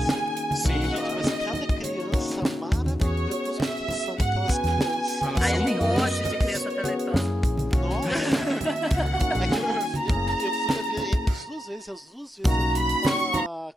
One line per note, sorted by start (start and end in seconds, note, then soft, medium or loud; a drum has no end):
0.00 3.04 D#3 medium
0.00 0.65 A#3 medium
0.00 0.65 C#4 medium
0.00 0.49 D#4 medium
0.00 0.66 F#4 medium
0.00 0.49 G#4 medium
0.00 0.67 G#5 loud
0.07 snare loud
0.07 high conga medium
0.37 closed hi-hat medium
0.51 closed hi-hat soft
0.51 high conga medium
0.64 0.89 B1 medium
0.64 1.62 A#3 medium
0.64 1.62 C#4 medium
0.64 1.62 D#4 medium
0.64 1.62 F#4 medium
0.64 0.94 F#5 medium
0.64 kick loud
0.64 closed hi-hat medium
0.64 muted conga soft
0.82 snare soft
0.82 closed hi-hat soft
0.96 1.84 D#5 medium
0.96 closed hi-hat medium
1.09 closed hi-hat soft
1.24 snare loud
1.24 high conga medium
1.41 closed hi-hat soft
1.53 closed hi-hat soft
1.53 muted conga soft
1.53 low conga medium
1.69 kick medium
1.69 closed hi-hat soft
1.84 2.39 C#5 medium
1.84 closed hi-hat medium
1.84 muted conga soft
2.00 closed hi-hat soft
2.12 2.85 A#3 medium
2.12 2.85 C#4 medium
2.12 2.85 D#4 medium
2.12 2.85 F#4 medium
2.12 kick medium
2.12 closed hi-hat medium
2.12 muted conga soft
2.28 snare soft
2.28 closed hi-hat soft
2.42 snare loud
2.42 high conga medium
2.72 2.96 D#2 medium
2.72 kick medium
2.72 closed hi-hat medium
2.86 closed hi-hat soft
2.86 high conga medium
3.00 3.25 E2 medium
3.00 3.97 B3 medium
3.00 3.98 C#4 medium
3.00 3.98 F#4 medium
3.00 3.98 G#4 medium
3.00 3.57 C#5 medium
3.00 kick loud
3.00 closed hi-hat medium
3.00 muted conga soft
3.17 closed hi-hat soft
3.31 closed hi-hat medium
3.45 closed hi-hat soft
3.60 4.16 E5 medium
3.60 snare loud
3.60 high conga medium
3.77 closed hi-hat soft
3.88 closed hi-hat medium
3.88 muted conga soft
3.88 low conga medium
4.06 closed hi-hat soft
4.18 4.43 G#2 medium
4.18 4.50 F#5 medium
4.18 kick medium
4.18 closed hi-hat medium
4.18 muted conga soft
4.48 5.21 B3 medium
4.48 5.21 C#4 medium
4.48 5.21 F#4 medium
4.48 5.22 B4 medium
4.48 5.38 G#5 loud
4.48 kick medium
4.48 closed hi-hat medium
4.48 muted conga soft
4.64 4.76 E2 medium
4.64 snare soft
4.64 closed hi-hat soft
4.78 snare medium
4.78 high conga medium
4.93 closed hi-hat soft
5.08 closed hi-hat medium
5.21 closed hi-hat soft
5.21 high conga medium
5.36 5.61 E2 medium
5.36 6.34 B3 medium
5.36 6.34 C#4 medium
5.36 6.34 F#4 medium
5.36 5.44 A#4 medium
5.36 5.67 F#5 medium
5.36 kick loud
5.36 closed hi-hat medium
5.36 muted conga soft
5.45 6.38 B4 medium
5.67 6.56 D#5 medium
5.67 closed hi-hat medium
5.80 6.29 F#2 medium
5.80 closed hi-hat soft
5.96 snare medium
5.96 high conga medium
6.25 closed hi-hat medium
6.25 muted conga soft
6.25 low conga medium
6.41 kick medium
6.41 closed hi-hat soft
6.55 7.10 C#5 medium
6.55 closed hi-hat medium
6.55 muted conga soft
6.70 closed hi-hat soft
6.84 7.14 B3 medium
6.84 7.13 C#4 medium
6.84 7.14 F#4 medium
6.84 7.14 G#4 medium
6.84 closed hi-hat medium
6.84 muted conga soft
6.99 closed hi-hat soft
7.14 7.45 F#2 medium
7.14 7.62 A#3 medium
7.14 7.62 C#4 medium
7.14 7.62 E4 medium
7.14 7.63 G#4 medium
7.14 snare loud
7.14 high conga medium
7.43 7.67 A#1 medium
7.43 kick medium
7.43 closed hi-hat medium
7.58 closed hi-hat soft
7.58 high conga medium
7.71 7.97 B1 medium
7.71 8.70 D#3 medium
7.71 8.69 A#3 medium
7.71 8.70 C#4 medium
7.71 8.70 F#4 medium
7.71 8.29 C#5 medium
7.71 kick loud
7.71 closed hi-hat medium
7.71 muted conga soft
7.90 snare soft
8.02 closed hi-hat medium
8.16 closed hi-hat soft
8.32 8.93 E5 medium
8.32 snare loud
8.32 high conga medium
8.47 closed hi-hat soft
8.61 closed hi-hat soft
8.61 muted conga soft
8.61 low conga medium
8.76 closed hi-hat soft
8.91 9.15 C#2 medium
8.91 9.51 F#5 medium
8.91 kick medium
8.91 closed hi-hat medium
8.91 muted conga soft
9.06 closed hi-hat soft
9.20 9.93 A#3 medium
9.20 9.93 C#4 medium
9.20 9.93 D#4 medium
9.20 9.94 F#4 medium
9.20 kick medium
9.20 closed hi-hat medium
9.20 muted conga soft
9.35 9.47 A#1 medium
9.35 closed hi-hat soft
9.50 9.96 G#5 medium
9.50 snare medium
9.50 high conga medium
9.81 closed hi-hat medium
9.94 closed hi-hat soft
9.94 high conga medium
9.98 11.84 A#5 loud
10.08 10.33 F#1 medium
10.08 10.16 A3 medium
10.08 11.06 C#4 medium
10.08 11.06 E4 medium
10.08 11.07 G#4 medium
10.08 kick loud
10.08 closed hi-hat medium
10.08 muted conga soft
10.16 11.09 A#3 medium
10.27 snare soft
10.40 closed hi-hat medium
10.53 closed hi-hat soft
10.69 snare medium
10.69 high conga medium
10.84 closed hi-hat soft
10.97 closed hi-hat medium
10.97 muted conga soft
10.97 low conga medium
11.12 kick medium
11.12 closed hi-hat soft
11.27 kick medium
11.27 crash medium
12.44 12.93 B1 medium
12.44 13.42 A#3 medium
12.44 13.42 C#4 medium
12.44 13.42 D#4 medium
12.44 13.42 F#4 medium
12.44 12.74 A#5 loud
12.44 kick loud
12.44 closed hi-hat medium
12.44 muted conga soft
12.44 shaker medium
12.60 shaker soft
12.75 13.04 B5 loud
12.75 closed hi-hat medium
12.75 shaker medium
12.89 closed hi-hat soft
12.89 shaker soft
13.03 snare loud
13.03 high conga medium
13.03 shaker medium
13.07 13.35 C#6 loud
13.19 shaker soft
13.33 13.46 A#5 medium
13.33 closed hi-hat medium
13.33 muted conga soft
13.33 low conga medium
13.33 shaker soft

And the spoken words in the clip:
Sim. Sim, Gente, claro. mas cada criança maravilhosa. Meu Deus, o que, que são aquelas crianças? Elas Aí são eu tenho monstras. ódio de criança talentosa. Nossa! é que eu não vi. Eu fui a ver as duas vezes, e as duas vezes eu vi com a,